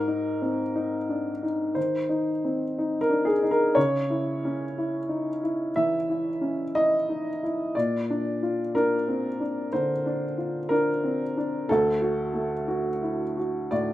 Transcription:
0.00 1.73 G#2 medium
0.00 1.76 A#4 medium
0.08 0.62 D#4 soft
0.42 0.96 C4 soft
0.75 1.29 D#4 soft
1.09 1.43 D4 soft
1.43 1.96 D#4 soft
1.75 2.29 D#3 soft
1.75 3.00 C5 medium
2.09 2.63 D#4 soft
2.45 2.97 C4 soft
2.78 3.30 D#4 soft
3.01 3.26 A#4 medium
3.10 3.43 D4 soft
3.25 3.50 G#4 medium
3.43 3.76 D#4 soft
3.51 3.76 A#4 medium
3.75 5.71 C#3 medium
3.75 5.74 C#5 medium
4.10 4.63 E4 soft
4.45 4.97 C#4 soft
4.78 5.29 E4 soft
5.09 5.42 D#4 soft
5.43 5.95 E4 soft
5.76 6.29 E3 soft
5.76 6.75 E5 medium
6.09 6.62 E4 soft
6.41 6.95 C#4 soft
6.75 7.28 E4 soft
6.75 7.74 D#5 medium
7.09 7.42 D#4 soft
7.43 7.75 E4 soft
7.75 9.68 A#2 medium
7.75 8.73 D5 medium
8.10 8.61 D4 soft
8.43 8.94 F4 soft
8.75 9.27 D4 soft
8.75 9.72 A#4 medium
9.08 9.40 C4 soft
9.40 9.92 D4 soft
9.73 10.25 D3 soft
9.73 10.70 C5 medium
10.06 10.57 D4 soft
10.38 10.89 F4 soft
10.69 11.22 D4 soft
10.69 11.68 A#4 medium
11.04 11.36 C4 soft
11.37 11.69 D4 soft
11.69 13.67 D2 medium
11.69 13.70 A4 medium
12.02 12.53 F#4 soft
12.34 12.87 A3 soft
12.68 13.22 F#4 medium
13.03 13.36 E4 soft
13.37 13.91 F#4 soft
13.71 13.93 A2 soft
13.71 13.93 D5 medium

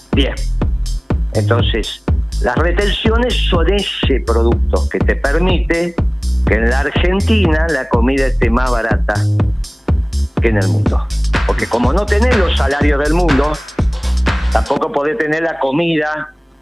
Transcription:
0.13 0.24 B1 medium
0.13 kick loud
0.37 0.96 E1 medium
0.37 open hi-hat loud
0.62 kick loud
0.86 open hi-hat loud
1.10 1.22 G#1 medium
1.10 kick loud
1.35 1.69 G#2 medium
1.35 open hi-hat loud
1.59 kick loud
1.73 1.82 D#1 medium
1.84 open hi-hat loud
2.08 2.20 D#2 medium
2.08 kick loud
2.32 2.44 G#1 medium
2.32 open hi-hat medium
2.57 kick loud
2.71 2.79 G#1 medium
2.81 2.93 F#1 medium
2.81 open hi-hat loud
3.06 3.17 C#2 medium
3.06 kick loud
3.30 3.64 G#1 medium
3.30 open hi-hat loud
3.54 kick medium
3.68 3.77 G#1 medium
3.79 open hi-hat loud
4.03 4.15 G#1 medium
4.03 kick loud
4.27 4.86 C#2 medium
4.27 open hi-hat medium
4.52 kick loud
4.76 open hi-hat loud
5.01 5.12 B1 medium
5.01 kick loud
5.25 5.60 F#1 medium
5.25 open hi-hat loud
5.49 kick loud
5.63 5.72 F#1 medium
5.74 open hi-hat loud
5.98 6.10 F#1 medium
5.98 kick loud
6.23 6.81 B1 medium
6.23 open hi-hat medium
6.47 kick loud
6.71 open hi-hat medium
6.96 7.07 E1 medium
6.96 kick loud
7.20 7.55 E2 medium
7.20 open hi-hat loud
7.45 kick loud
7.59 7.67 B1 medium
7.69 open hi-hat medium
7.93 8.05 B1 medium
7.93 kick loud
8.18 8.77 E1 medium
8.18 open hi-hat loud
8.42 kick loud
8.66 open hi-hat medium
8.91 9.03 G#1 medium
8.91 kick loud
9.15 9.50 G#2 medium
9.15 open hi-hat loud
9.40 kick loud
9.54 9.62 D#1 medium
9.64 open hi-hat loud
9.88 10.00 D#2 medium
9.88 kick loud
10.13 10.24 C#2 medium
10.13 open hi-hat loud
10.37 kick loud
10.51 10.83 G#2 medium
10.62 open hi-hat loud
10.86 10.98 C#2 medium
10.86 kick loud
10.86 closed hi-hat medium
11.10 11.45 G#1 medium
11.10 closed hi-hat medium
11.10 open hi-hat loud
11.24 closed hi-hat medium
11.35 kick medium
11.35 snare loud
11.35 clap loud
11.35 closed hi-hat medium
11.48 11.57 G#1 medium
11.48 closed hi-hat soft
11.48 closed hi-hat medium
11.59 closed hi-hat medium
11.59 open hi-hat loud
11.73 snare soft
11.73 closed hi-hat medium
11.84 11.95 G#1 medium
11.84 kick loud
11.84 closed hi-hat medium
11.98 closed hi-hat medium
12.07 12.67 C#2 medium
12.07 snare soft
12.07 closed hi-hat medium
12.07 open hi-hat loud
12.22 closed hi-hat medium
12.32 kick loud
12.32 snare loud
12.32 clap loud
12.32 closed hi-hat medium
12.57 closed hi-hat medium
12.57 open hi-hat loud
12.71 snare soft
12.71 closed hi-hat medium
12.81 12.93 B1 medium
12.81 kick loud
12.81 closed hi-hat medium
13.05 13.40 F#1 medium
13.05 closed hi-hat medium
13.05 open hi-hat loud
13.20 closed hi-hat medium
13.30 kick loud
13.30 snare loud
13.30 clap loud
13.30 closed hi-hat medium
13.44 13.52 F#1 medium
13.44 closed hi-hat medium
13.54 closed hi-hat medium
13.54 open hi-hat loud
13.68 closed hi-hat medium
13.78 13.90 F#1 medium
13.78 kick loud
13.78 closed hi-hat medium
13.93 snare soft
13.93 closed hi-hat medium
14.03 14.62 B1 medium
14.03 snare medium
14.03 closed hi-hat medium
14.03 open hi-hat loud
14.17 closed hi-hat medium
14.27 kick loud
14.27 snare loud
14.27 clap loud
14.27 open hi-hat medium
14.42 snare medium
14.52 closed hi-hat medium
14.52 open hi-hat loud
14.66 snare medium
14.66 closed hi-hat medium

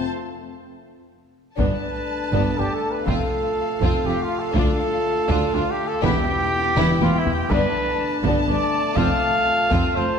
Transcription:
1.56 1.66 G1 medium
1.56 1.66 G2 medium
1.56 4.51 A3 medium
1.56 1.82 B3 soft
1.56 1.81 D4 medium
1.56 3.03 D4 medium
1.56 2.60 B4 medium
1.56 3.02 A5 soft
1.56 taiko medium
2.32 2.41 G1 medium
2.32 2.40 G2 medium
2.32 2.56 B3 soft
2.32 2.56 D4 soft
2.32 taiko medium
2.57 2.66 G1 soft
2.57 2.65 G2 soft
2.57 2.66 B3 soft
2.57 2.66 D4 soft
2.57 2.76 G4 medium
2.74 2.93 A4 medium
2.91 3.07 B4 medium
3.06 3.15 F1 medium
3.06 3.14 F2 medium
3.06 3.30 C4 soft
3.06 3.31 F4 medium
3.06 5.99 F4 medium
3.06 4.07 A4 medium
3.06 5.99 F5 soft
3.06 taiko medium
3.81 3.89 F1 medium
3.81 3.89 F2 medium
3.81 4.04 C4 soft
3.81 4.05 F4 medium
3.81 taiko medium
4.05 4.13 F1 soft
4.05 4.14 F2 soft
4.05 4.13 C4 soft
4.05 4.15 F4 soft
4.05 4.24 G4 medium
4.22 4.41 F4 medium
4.39 4.55 A4 medium
4.54 4.62 D2 medium
4.54 4.63 D2 medium
4.54 5.98 A3 medium
4.54 4.77 D4 medium
4.54 4.78 F4 medium
4.54 5.56 A4 medium
4.54 taiko medium
5.28 5.37 D2 medium
5.28 5.52 D4 medium
5.28 5.52 F4 medium
5.28 taiko medium
5.54 5.62 D2 soft
5.54 5.62 D4 soft
5.54 5.62 F4 soft
5.54 5.72 F4 medium
5.71 5.89 G4 medium
5.87 6.03 A4 medium
6.03 6.11 E1 medium
6.03 6.11 E2 medium
6.03 6.73 E2 medium
6.03 7.46 B3 medium
6.03 6.26 B3 medium
6.03 7.46 E4 medium
6.03 6.26 E4 medium
6.03 7.00 G4 medium
6.03 7.48 G5 medium
6.03 taiko medium
6.77 6.85 E1 medium
6.77 6.85 E2 medium
6.77 6.99 B3 medium
6.77 7.00 E4 medium
6.77 taiko mid medium
7.00 7.10 E1 medium
7.00 7.09 E2 soft
7.00 7.08 B3 medium
7.00 7.09 E4 medium
7.00 7.19 F4 medium
7.00 taiko high medium
7.18 7.34 E4 medium
7.26 taiko low medium
7.34 7.52 G4 medium
7.49 7.59 G1 medium
7.49 7.58 G2 medium
7.49 10.18 A3 medium
7.49 7.73 B3 medium
7.49 7.74 D4 medium
7.49 8.80 D4 medium
7.49 8.21 B4 loud
7.49 10.18 A5 medium
7.49 taiko medium
8.24 8.32 G1 medium
8.24 8.32 G2 medium
8.24 8.46 B3 medium
8.24 8.47 D4 medium
8.24 taiko medium
8.47 8.56 G1 medium
8.47 8.57 G2 soft
8.47 8.55 B3 medium
8.47 8.56 D4 soft
8.47 8.98 D5 medium
8.95 9.05 F1 medium
8.95 9.06 F2 medium
8.95 9.20 C4 medium
8.95 9.19 F4 medium
8.95 10.18 F4 medium
8.95 9.98 F5 loud
8.95 taiko medium
9.70 9.79 F1 medium
9.70 9.79 F2 medium
9.70 9.94 C4 medium
9.70 9.93 F4 medium
9.70 taiko medium
9.95 10.03 F1 soft
9.95 10.05 F2 soft
9.95 10.04 C4 medium
9.95 10.03 F4 soft
9.95 10.18 C5 medium

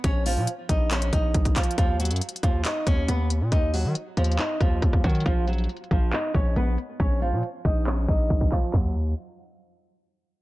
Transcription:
0.04 0.38 A#1 loud
0.04 0.24 C#4 loud
0.04 0.25 C#5 medium
0.04 kick loud
0.04 closed hi-hat medium
0.26 0.47 F3 medium
0.26 0.46 F4 medium
0.26 open hi-hat medium
0.37 0.47 A#2 loud
0.47 closed hi-hat medium
0.69 1.11 A#1 loud
0.69 0.90 D#4 medium
0.69 0.90 D#5 medium
0.69 kick loud
0.69 closed hi-hat medium
0.91 1.11 C#4 medium
0.91 1.12 C#5 medium
0.91 clap loud
0.91 closed hi-hat medium
1.02 closed hi-hat medium
1.13 1.34 A#1 loud
1.13 1.54 D#4 medium
1.13 1.54 D#5 medium
1.13 kick loud
1.13 closed hi-hat medium
1.34 1.55 A#1 loud
1.34 kick loud
1.34 closed hi-hat medium
1.45 kick medium
1.45 closed hi-hat medium
1.56 1.77 F3 medium
1.56 1.77 F4 medium
1.56 kick medium
1.56 clap medium
1.56 closed hi-hat medium
1.63 closed hi-hat medium
1.71 closed hi-hat medium
1.78 2.12 D#2 loud
1.78 1.99 F3 medium
1.78 1.98 F4 loud
1.78 kick loud
1.78 closed hi-hat medium
2.00 2.20 F#3 medium
2.00 2.20 F#4 medium
2.00 closed hi-hat medium
2.05 closed hi-hat medium
2.11 2.21 F#2 loud
2.11 closed hi-hat soft
2.16 closed hi-hat soft
2.21 closed hi-hat medium
2.29 closed hi-hat medium
2.36 closed hi-hat soft
2.43 2.64 D#2 loud
2.43 2.64 F3 medium
2.43 2.64 F4 medium
2.43 kick medium
2.43 closed hi-hat medium
2.65 2.85 D#4 medium
2.65 2.86 D#5 medium
2.65 clap loud
2.65 closed hi-hat medium
2.87 3.08 D#2 loud
2.87 3.07 C#4 medium
2.87 3.07 C#5 medium
2.87 kick loud
2.87 closed hi-hat medium
3.08 3.43 D#2 loud
3.08 3.29 B3 medium
3.08 3.29 B4 medium
3.08 closed hi-hat medium
3.30 closed hi-hat medium
3.41 3.51 A#2 loud
3.52 3.86 D#2 loud
3.52 3.72 D#4 loud
3.52 3.73 D#5 medium
3.52 kick loud
3.52 closed hi-hat medium
3.74 3.94 F#3 medium
3.74 3.94 F#4 medium
3.74 open hi-hat medium
3.85 3.95 D#3 loud
3.95 closed hi-hat medium
4.17 4.38 D#2 loud
4.17 4.38 F3 medium
4.17 4.37 F4 medium
4.17 closed hi-hat soft
4.24 closed hi-hat medium
4.32 closed hi-hat medium
4.39 4.59 D#4 medium
4.39 4.60 D#5 medium
4.39 clap loud
4.39 closed hi-hat medium
4.61 4.81 D#2 loud
4.61 5.02 F3 medium
4.61 5.02 F4 medium
4.61 kick loud
4.61 closed hi-hat medium
4.82 4.93 D#2 loud
4.82 kick loud
4.82 closed hi-hat medium
4.93 5.04 D#2 loud
4.93 kick medium
5.04 5.25 D#3 loud
5.04 5.25 F#3 medium
5.04 5.24 F#4 medium
5.04 kick medium
5.04 closed hi-hat medium
5.09 closed hi-hat medium
5.15 closed hi-hat medium
5.20 closed hi-hat medium
5.26 5.68 A#1 loud
5.26 5.47 F3 medium
5.26 5.46 F4 loud
5.26 kick loud
5.26 closed hi-hat medium
5.48 5.68 F#3 medium
5.48 5.68 F#4 medium
5.48 closed hi-hat medium
5.53 closed hi-hat medium
5.58 closed hi-hat soft
5.64 closed hi-hat soft
5.69 closed hi-hat medium
5.77 closed hi-hat medium
5.84 closed hi-hat soft
5.91 6.12 A#1 loud
5.91 6.12 F3 medium
5.91 6.11 F4 medium
5.91 kick medium
5.91 closed hi-hat medium
6.13 6.33 D#4 medium
6.13 6.34 D#5 medium
6.13 clap loud
6.13 closed hi-hat medium
6.34 6.55 A#1 loud
6.34 6.55 C#4 medium
6.34 6.55 C#5 medium
6.34 kick loud
6.34 closed hi-hat medium
6.56 6.77 A#1 loud
6.56 6.77 B3 medium
6.56 6.77 B4 medium
6.56 closed hi-hat medium
6.78 closed hi-hat medium
7.00 7.34 A#1 loud
7.00 7.20 C#4 loud
7.00 7.21 C#5 medium
7.00 kick loud
7.00 closed hi-hat medium
7.22 7.42 F3 medium
7.22 7.42 F4 medium
7.22 open hi-hat medium
7.32 7.43 A#2 loud
7.43 closed hi-hat medium
7.65 8.07 A#1 loud
7.65 7.85 D#4 medium
7.65 7.86 D#5 medium
7.65 kick medium
7.65 closed hi-hat medium
7.87 8.07 C#4 medium
7.87 8.07 C#5 medium
7.87 clap loud
7.87 closed hi-hat medium
7.98 closed hi-hat medium
8.08 8.29 A#1 loud
8.08 8.49 D#4 medium
8.08 8.50 D#5 medium
8.08 kick loud
8.08 closed hi-hat medium
8.30 8.51 A#1 loud
8.30 kick loud
8.30 closed hi-hat medium
8.41 kick medium
8.41 closed hi-hat medium
8.52 8.73 F3 medium
8.52 8.72 F4 medium
8.52 kick medium
8.52 clap medium
8.52 closed hi-hat medium
8.59 closed hi-hat medium
8.66 closed hi-hat medium
8.74 9.14 D#2 loud
8.74 8.94 F#3 medium
8.74 kick loud
8.74 clap medium
8.74 floor tom loud

